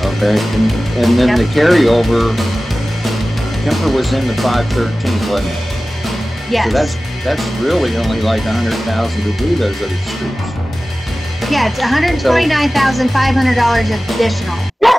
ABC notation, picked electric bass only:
X:1
M:4/4
L:1/8
Q:1/4=179
K:E
V:1 name="Picked electric bass" clef=bass
A,,, A,,, A,,, A,,, A,,, A,,, F,,, C,, | A,,, A,,, A,,, A,,, A,,, A,,, F,,, C,, | A,,, A,,, A,,, A,,, A,,, A,,, F,,, C,, | A,,, A,,, A,,, A,,, A,,, A,,, F,,, C,, |
E,,, E,,, E,,, E,,, B,,, E,,, C,, E,,, | E,,, E,,, B,,, E,,, B,,,2 E,,, E,, | F,,, F,,, F,,, F,,, C,, F,,, E,, F,,, | F,,, F,,, C,, F,,, C,,2 F,,, E,,, |
E,,, E,,, E,,, E,,, B,,, E,,, C,, E,,, | E,,, E,,, B,,, E,,, B,,,2 G,,, F,,, | F,,, F,,, F,,, F,,, C,, F,,, E,, F,,, |]